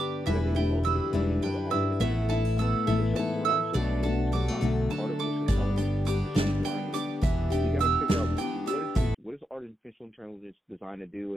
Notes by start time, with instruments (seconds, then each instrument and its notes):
Already playing: steel-string acoustic guitar G2 D3 B3 D4 G4 B4, mandolin D5 G5 D6
0.00 steel-string acoustic guitar D4
0.26 fingered electric bass E1, steel-string acoustic guitar E2 E3 G3 D4 E4 B4, mandolin E5
0.55 steel-string acoustic guitar D4 E4 G4 B4, mandolin G5
0.83 steel-string acoustic guitar G3 D4 E4 B4, mandolin E6
1.13 fingered electric bass E1, steel-string acoustic guitar E2 E3 G3 D4 E4 B4
1.42 steel-string acoustic guitar F#2 G3 D4 E4 B4, mandolin G5
1.70 steel-string acoustic guitar G2 D4 E4 B4, mandolin E6
2.00 fingered electric bass A1, steel-string acoustic guitar A2 A3 B3 E4 A4, mandolin E5
2.29 steel-string acoustic guitar B3 D4 E4 A4, mandolin A5
2.45 steel-string acoustic guitar E4
2.58 steel-string acoustic guitar A3 B3 E4 A4, mandolin E6
2.87 fingered electric bass A1, steel-string acoustic guitar E3 A3 B3 E4 A4, mandolin E5
3.15 steel-string acoustic guitar A3 B3 E4 A4, mandolin A5
3.45 steel-string acoustic guitar B3 E4 A4, mandolin E6
3.73 fingered electric bass B1, steel-string acoustic guitar B2 F#3 A3 D4 A4, mandolin D5
4.03 steel-string acoustic guitar A3 D4 F#4 A4, mandolin A5
4.32 steel-string acoustic guitar F#3 G3 A3 D4 A4, mandolin D6
4.48 steel-string acoustic guitar A3
4.61 fingered electric bass B1, steel-string acoustic guitar B2 D3 F#3 A3 D4 A4
4.90 steel-string acoustic guitar F#3 A3 D4 A4, mandolin A5
5.19 steel-string acoustic guitar A3 D4 A4, mandolin D6
5.48 fingered electric bass G1, steel-string acoustic guitar G2 D3 G3 B3 D4 G4, mandolin D5, kick, closed hi-hat
5.76 steel-string acoustic guitar G3 B3 D4 G4, mandolin G5, closed hi-hat
6.05 steel-string acoustic guitar G3 B3 D4 G4, mandolin D6, closed hi-hat
6.34 fingered electric bass G1, steel-string acoustic guitar G2 D3 G3 B3 D4 G4, mandolin D5, snare, closed hi-hat
6.63 steel-string acoustic guitar G3 B3 D4 G4, mandolin G5, closed hi-hat
6.92 steel-string acoustic guitar G3 B3 D4 G4, mandolin D6, closed hi-hat
7.21 fingered electric bass E1, steel-string acoustic guitar E3 B3 D4 G4, mandolin E5, kick, closed hi-hat
7.50 steel-string acoustic guitar B3 D4 G4, mandolin G5, closed hi-hat
7.79 steel-string acoustic guitar E3 B3 D4 G4, mandolin E6, closed hi-hat
8.08 fingered electric bass E1, steel-string acoustic guitar E3 B3 D4 G4, snare, closed hi-hat
8.37 steel-string acoustic guitar E3 B3 D4 G4, mandolin G5, closed hi-hat
8.66 steel-string acoustic guitar B3 D4 G4, mandolin E6, closed hi-hat
8.95 fingered electric bass A1, steel-string acoustic guitar A3 B3 E4 A4, mandolin E5, kick, closed hi-hat